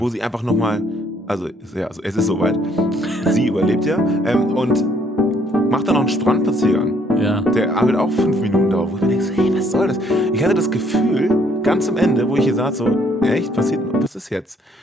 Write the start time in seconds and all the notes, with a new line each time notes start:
0.50 F#3 A3 D4 E4
2.18 F#3 A3 D4 E4
2.42 F#3 A3 D4 E4
2.78 F#3 A3 D4 E4
3.26 F#3 A3 D4 E4
3.62 F#3 A3 D4 F#4
3.98 F#3 A3 D4 E4
4.34 A3 B3 D4 G4
4.70 A3 B3 D4 F#4
5.18 A3 B3 D4 G4
5.54 A3 B3 D4 G4
5.90 A3 B3 D4 F#4
6.26 A3 B3 D4 F#4
6.62 A3 B3 D4 F#4
7.10 A3 B3 D4 E4
7.46 A3 B3 D4 F#4
7.82 A3 B3 D4 F#4
8.18 G3 B3 E4 G4
8.54 G3 B3 E4 G4
9.02 G3 B3 E4 G4
9.38 G3 B3 E4 F#4
9.74 G3 B3 E4 G4
10.10 A3 D4 E4 F#4
10.46 A3 D4 E4 F#4
10.94 A3 D4 E4 F#4
11.30 A3 D4 E4 F#4
11.66 A3 D4 E4 F#4
12.02 A3 B3 D4 G4
12.38 A3 B3 D4 G4
12.86 A3 B3 D4 A4
13.22 A3 B3 D4 G4
13.58 A3 B3 D4 G4
13.94 A3 B3 D4 F#4